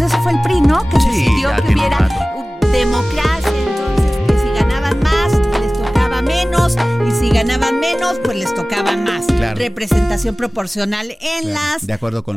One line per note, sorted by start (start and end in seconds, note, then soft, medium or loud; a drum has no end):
0.00 0.51 A#2 loud
0.00 2.59 C#4 medium
0.00 2.59 F4 medium
0.00 2.59 A#4 medium
0.12 0.31 A#5 medium
0.12 clap loud
0.12 closed hi-hat medium
0.33 0.92 G#5 medium
0.44 closed hi-hat medium
0.54 0.64 A#1 loud
0.64 0.87 A#1 loud
0.64 kick loud
0.64 closed hi-hat soft
0.69 closed hi-hat medium
0.75 closed hi-hat medium
0.80 closed hi-hat medium
0.85 0.95 F2 loud
0.95 1.18 A#1 loud
0.95 1.25 A#5 loud
0.95 kick loud
0.95 closed hi-hat medium
1.16 1.26 A#2 loud
1.27 1.59 A#1 loud
1.27 1.76 C6 medium
1.27 kick medium
1.27 closed hi-hat medium
1.32 closed hi-hat medium
1.37 closed hi-hat medium
1.42 closed hi-hat soft
1.58 1.68 A#2 loud
1.58 cross-stick loud
1.58 closed hi-hat medium
1.68 1.98 A#1 loud
1.68 kick medium
1.79 2.08 A#5 medium
1.79 closed hi-hat medium
2.00 2.20 A#1 loud
2.00 kick medium
2.10 2.19 G5 medium
2.10 closed hi-hat medium
2.21 2.60 F5 medium
2.62 2.95 F1 loud
2.62 5.92 F3 medium
2.62 5.92 G#3 medium
2.62 9.25 F4 medium
2.62 2.92 G#4 loud
2.62 5.92 C5 medium
2.62 kick loud
2.62 closed hi-hat medium
2.62 downlifter medium
2.93 3.11 G#2 loud
2.93 3.42 A#4 medium
2.93 closed hi-hat medium
3.09 3.24 F1 loud
3.25 3.65 C2 loud
3.25 kick medium
3.25 cross-stick loud
3.25 closed hi-hat medium
3.45 3.64 G#4 medium
3.45 clap loud
3.45 closed hi-hat medium
3.67 4.25 G4 medium
3.77 closed hi-hat medium
3.87 3.97 F1 loud
3.98 4.20 F1 loud
3.98 kick loud
3.98 closed hi-hat soft
4.03 closed hi-hat medium
4.08 closed hi-hat medium
4.13 closed hi-hat medium
4.18 4.28 C3 loud
4.29 4.59 F1 loud
4.29 4.58 G#4 loud
4.29 kick loud
4.29 closed hi-hat medium
4.60 4.82 F1 loud
4.60 5.09 A#4 medium
4.60 kick medium
4.60 closed hi-hat soft
4.70 closed hi-hat medium
4.81 4.93 G#2 loud
4.91 5.01 F1 loud
4.91 cross-stick loud
4.91 closed hi-hat medium
5.02 5.24 F1 loud
5.02 kick medium
5.12 5.30 G#4 medium
5.12 closed hi-hat medium
5.23 5.32 C3 loud
5.33 5.93 F1 loud
5.33 5.92 G#4 medium
5.33 kick medium
5.44 closed hi-hat medium
5.54 clap loud
5.54 closed hi-hat medium
5.75 closed hi-hat medium
5.85 clap medium
5.95 6.39 A#1 loud
5.95 9.25 A#3 medium
5.95 9.25 C#4 medium
5.95 6.25 A#4 loud
5.95 kick loud
5.95 closed hi-hat medium
6.26 6.76 C5 medium
6.26 closed hi-hat medium
6.37 6.49 G#1 loud
6.48 6.57 A#1 loud
6.58 7.18 A#2 loud
6.58 kick medium
6.58 cross-stick medium
6.58 closed hi-hat medium
6.79 6.97 A#4 medium
6.79 clap loud
6.79 closed hi-hat medium
7.00 7.58 G#4 medium
7.10 closed hi-hat medium
7.21 7.31 A#1 loud
7.31 7.62 A#1 loud
7.31 kick loud
7.31 closed hi-hat soft
7.36 closed hi-hat medium
7.41 closed hi-hat medium
7.47 closed hi-hat medium
7.62 7.92 A#4 loud
7.62 closed hi-hat medium
7.93 8.42 C5 medium
7.93 closed hi-hat medium
7.99 closed hi-hat medium
8.04 closed hi-hat medium
8.09 closed hi-hat soft
8.25 cross-stick loud
8.25 closed hi-hat medium
8.45 8.75 A#4 medium
8.45 closed hi-hat medium
8.77 8.86 G4 medium
8.77 closed hi-hat medium
8.87 9.26 F4 medium
8.87 clap loud
8.87 closed hi-hat medium
9.08 cross-stick medium
9.08 closed hi-hat medium
9.29 9.40 F1 loud
9.29 9.48 F3 medium
9.29 9.40 F4 medium
9.29 9.48 F4 medium
9.29 9.48 G#4 medium
9.29 9.48 C5 medium
9.29 kick loud
9.29 snare medium
9.91 10.30 F1 loud
9.91 10.11 F4 medium
9.91 kick loud
9.91 crash medium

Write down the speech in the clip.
eso fue el PRI, ¿no? Que Sí, decidió que hubiera democracia, entonces que si ganaban más, les tocaba menos, y si ganaban menos, pues les tocaba más. Claro. Representación proporcional en Claro, las... de acuerdo con